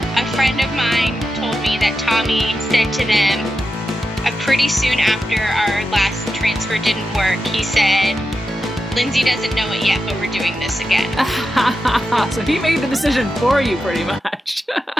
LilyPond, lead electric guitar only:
\new Staff \with { instrumentName = "Lead electric guitar" } { \time 4/4 \key a \mixolydian \tempo 4 = 203 <fis' fis''>8 <e' e''>2. r8 | <d' d''>4 <fis' fis''>4 <d' d''>4 <b b'>8 <a a'>8~ | <a a'>2. r4 | r1 |
r1 | r1 | r1 | r8 cis''8 a'8 cis''8 a'8 cis''8 a'8 a'8~ |
a'2~ a'8 r4. | r8 cis''8 a'8 cis''8 a'8 cis''8 a'8 a'8~ | a'2~ a'8 r4 g''8~ | g''8 e''8 d''8 b'2~ b'8 | }